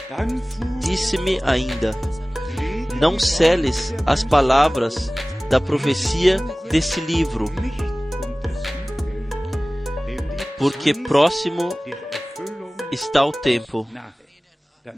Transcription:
Already playing: C#5
0.18 F#1 A4, kick
0.29 closed hi-hat
0.51 F1, closed hi-hat
0.62 F#1, kick, cross-stick
0.84 F#1 A4, kick, closed hi-hat
1.16 B4, closed hi-hat
1.27 F1 C#5, closed hi-hat
1.49 F#1, kick, cross-stick
1.60 D5
1.70 A1 C#5, clap
1.87 F#1
1.92 A4, closed hi-hat
2.03 F#1, kick, closed hi-hat
2.35 B4, cross-stick, closed hi-hat
2.47 F#2
2.57 F#1 A4, kick, closed hi-hat
2.90 B4, closed hi-hat
3.01 C#5
3.23 F#1, kick, cross-stick, closed hi-hat
3.34 D5
3.44 C#5, clap, closed hi-hat
3.66 F#1 A4, kick
3.77 clap, closed hi-hat
3.88 F#2
3.99 F#1, kick, closed hi-hat
4.10 F#1, kick, cross-stick
4.31 F#1 A4, kick, closed hi-hat
4.64 C#2 B4, closed hi-hat
4.74 C#5, closed hi-hat
4.97 F#1, kick, cross-stick
5.07 D5
5.18 C#5, clap
5.29 A2
5.40 F#1 A4, closed hi-hat
5.51 F#2, kick, closed hi-hat
5.73 C#3
5.83 B4, cross-stick, closed hi-hat
5.89 F#2
6.05 F#1 A4, kick, closed hi-hat
6.38 B4, closed hi-hat
6.49 C#5
6.70 F#1, kick, cross-stick, closed hi-hat
6.81 D5
6.92 B4, clap, closed hi-hat
7.13 F#1 A4, kick
7.25 closed hi-hat
7.46 F1, closed hi-hat
7.57 F#1, kick, cross-stick
7.79 F#1 G#4, kick, closed hi-hat
8.12 B4, closed hi-hat
8.22 F1 C#5, closed hi-hat
8.44 F#1, kick, cross-stick
8.55 D5
8.66 A1 C#5, clap
8.82 F#1
8.88 G#4, closed hi-hat
8.99 F#1, kick, closed hi-hat
9.31 A4, cross-stick, closed hi-hat
9.42 F#2
9.53 F#1 G#4, kick, closed hi-hat
9.86 B4, closed hi-hat
9.97 C#5
10.18 F#1, kick, cross-stick, closed hi-hat
10.29 D5
10.40 C#5, clap, closed hi-hat
10.61 G#4
10.73 clap, closed hi-hat
10.94 closed hi-hat
11.05 cross-stick
11.27 A4, closed hi-hat
11.60 B4, closed hi-hat
11.70 C#5, closed hi-hat
11.92 cross-stick
12.03 D5
12.14 C#5, clap
12.36 A4, closed hi-hat
12.47 closed hi-hat
12.79 B4, cross-stick, closed hi-hat
13.01 A4, closed hi-hat
13.33 B4, closed hi-hat
13.44 C#5

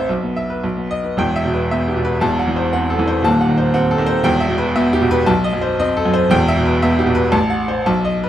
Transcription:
Already playing: A1 C4 C5 E5
0.09 B1
0.23 B3
0.36 E5
0.50 B4
0.63 B1
0.77 B3
0.91 D#5
1.04 B4
1.17 E1 E2 G5
1.36 E5
1.45 B2
1.53 B4
1.71 B3 E5
1.88 G4
1.97 B2
2.05 B4
2.21 E1 E2 A5
2.39 F#5
2.47 E3
2.56 C5
2.73 C4 F#5
2.90 A4
2.99 E3
3.07 C5
3.23 D#1 D#2 A5
3.41 F#5
3.49 D#3
3.58 C5
3.74 C4 F#5
3.91 A4
3.98 D#3
4.06 C5
4.23 E1 E2 G5
4.40 E5
4.48 B2
4.58 B4
4.76 B3 E5
4.93 G4
5.02 B2
5.11 B4
5.26 B1 A5
5.44 D#5
5.53 F#2
5.61 C5
5.79 C4 D#5
5.97 A4
6.05 F#2
6.14 C5
6.30 E1 E2 G5
6.48 E5
6.57 B2
6.65 B4
6.82 B3 E5
6.99 G4
7.06 B2
7.15 B4
7.32 A1 A5
7.50 F#5
7.68 C5
7.86 B1 A5
8.05 D#5
8.23 B4

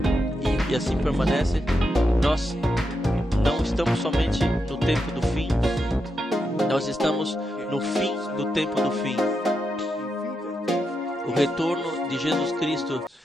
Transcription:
Already playing: C3 D#3 F3 G#3 D#4
0.04 F1 G#3 C4 D#4 F4 G#4, kick
0.18 muted clean electric guitar stroke
0.32 muted clean electric guitar stroke
0.45 F1 G#3 C4 D#4 G#4, kick
0.59 muted clean electric guitar stroke, snare, clap
0.72 muted clean electric guitar stroke
0.86 F1 G#3 D#4 G4, kick
1.00 muted clean electric guitar stroke
1.13 G#1, muted clean electric guitar stroke
1.27 G#3 C4 D#4 F4 G#4
1.41 F1, muted clean electric guitar stroke, kick
1.54 muted clean electric guitar stroke
1.68 F1, muted clean electric guitar stroke, snare, clap
1.81 C4 D#4 G#4
1.95 A#1 A#3 C#4 F4, muted clean electric guitar stroke
2.09 muted clean electric guitar stroke
2.23 C#4 F4 A#4, kick, closed hi-hat
2.36 muted clean electric guitar stroke
2.50 muted clean electric guitar stroke, closed hi-hat
2.63 A#1 A#3 C#4 F4 A#4, kick
2.77 muted clean electric guitar stroke, snare, clap, closed hi-hat
2.91 muted clean electric guitar stroke, closed hi-hat
3.04 A#1 A#3 C#4 G4, kick, closed hi-hat
3.18 muted clean electric guitar stroke
3.32 G#1, muted clean electric guitar stroke, closed hi-hat
3.45 A#3 C#4 F4 A#4
3.59 A#1, muted clean electric guitar stroke, kick, closed hi-hat
3.72 muted clean electric guitar stroke
3.86 A#2, snare, clap, closed hi-hat
4.00 muted clean electric guitar stroke
4.13 A#1 A#3 C#4 F4 A#4, kick, closed hi-hat
4.27 G#1, muted clean electric guitar stroke
4.40 A#1 A#3 C#4 F4 A#4, kick, closed hi-hat
4.55 muted clean electric guitar stroke
4.68 muted clean electric guitar stroke, closed hi-hat
4.81 A#1 A#3 C#4 F4 A#4, kick
4.95 muted clean electric guitar stroke, snare, clap, closed hi-hat
5.09 muted clean electric guitar stroke, closed hi-hat
5.22 A#1 A#3 C#4 F4, kick, closed hi-hat
5.36 muted clean electric guitar stroke
5.50 A#1, muted clean electric guitar stroke, kick, closed hi-hat
5.63 A#3 C#4 F4 A#4
5.77 C2 C#4 F4 A#4, kick, closed hi-hat
5.91 C2, muted clean electric guitar stroke, closed hi-hat
6.05 muted clean electric guitar stroke
6.18 C#4 F4 A#4
6.32 C3 D#3 G#3 D#4 F4, muted clean electric guitar stroke
6.45 muted clean electric guitar stroke
6.59 G#3 C4 D#4 F4 C5 F5
7.00 G#3 C4 D#4 G4
7.95 G#3 C4 D#4 F4
8.77 G#3 C4 D#4 F4 D#5
9.18 G#3 C4 D#4 F4
9.45 G#3 C4 D#4 F4
10.68 F3 A#3 C#4 F4 A#4 F5
11.36 F3 A#3 C#4 F4
12.32 F3 A#3 C#4 F4
12.86 D#5

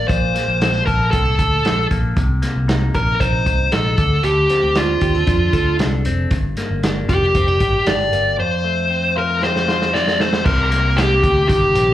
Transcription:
Already playing: A#3 D4 A#4
0.08 A#1 A#2 C5, kick, closed hi-hat
0.34 A#3, snare, closed hi-hat
0.48 A#1
0.60 C4, snare, closed hi-hat
0.73 D4
0.86 A#1 A4 A#4, kick, closed hi-hat
1.11 C2 C4 A4, kick, closed hi-hat
1.25 D4
1.39 D2 A4, kick, closed hi-hat
1.65 A#1 D4, snare, closed hi-hat
1.91 A#1 A#3, kick, closed hi-hat
2.17 C2 C3, kick, closed hi-hat
2.42 A#3, snare, closed hi-hat
2.56 C2
2.68 D#4, snare, closed hi-hat
2.94 A#1 A#4, kick, closed hi-hat
3.20 A#1 D#4 C5, kick, closed hi-hat
3.46 C2, kick, closed hi-hat
3.72 A#1 D#4 A4, snare, closed hi-hat
3.98 D2 D3, kick, closed hi-hat
4.24 D2 D3 G4, closed hi-hat
4.49 C4, snare, closed hi-hat
4.63 D2
4.75 D4 F4, snare, closed hi-hat
5.01 D#2 G4, kick, closed hi-hat
5.15 A4
5.27 F2 D4, kick, closed hi-hat
5.53 D2 A4, kick, closed hi-hat
5.79 C2 D4, snare, closed hi-hat
6.05 F1 C4, closed hi-hat
6.31 G1 G2, kick, closed hi-hat
6.57 A#3, snare, closed hi-hat
6.70 G1
6.83 D4, snare, closed hi-hat
7.09 F1 G4, kick, closed hi-hat
7.35 F1 C4, kick, closed hi-hat
7.48 D4
7.60 A1 G4, kick, closed hi-hat
7.86 G1 D4 D5, snare, closed hi-hat
8.12 G1 A#3, closed hi-hat
8.38 F2 C5
8.64 A3
8.90 C4
9.16 F4 A#4
9.42 C4 C5, snare
9.56 snare
9.68 F4, snare
9.82 snare
9.93 C4 D5, snare
10.08 snare
10.19 A3 C5, snare
10.33 snare
10.45 C2 C3 A#4, kick, crash
10.71 A#3, snare, closed hi-hat
10.97 C4 G4, snare, closed hi-hat
11.23 D2 G4, kick, closed hi-hat
11.49 G1 D#3 G4, kick, closed hi-hat
11.75 A#1 C4, closed hi-hat

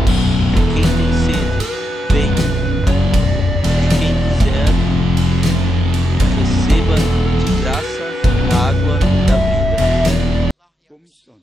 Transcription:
0.07 B0 B1 F#2 B2, kick, crash
0.56 E1 E2 B2 E3 A4, kick, ride
0.83 B4, snare, ride
1.33 B0 B1 F#2, ride
1.60 B4, ride
2.10 B0 B1 F#2 B2, kick, ride
2.37 B0 B1 F#2, snare, ride
2.87 F#1 F#2 C#3 F#3 D5, kick, ride
3.13 B0 B1 F#2, kick, ride
3.63 E1 E2 B2 E3, ride
3.90 snare, ride
4.40 D1 D2 A2 D3, kick, ride
4.67 F1 F2 C3 F3, kick, ride
5.17 ride
5.43 snare, ride
5.94 ride
6.20 B0 B1 F#2 B2, kick, ride
6.70 E1 E2 B2 E3 A4, kick, ride
6.97 snare, ride
7.47 B0 B1 F#2, ride
7.73 B4, ride
8.24 B0 B1 F#2 B2, kick, ride
8.51 B0 B1 F#2 B4, snare, ride
9.01 F#1 F#2 C#3 F#3 D5, kick, ride
9.28 B0 B1 F#2 E5, kick, ride
9.78 E1 E2 B2 E3, ride
10.05 D5, snare, ride

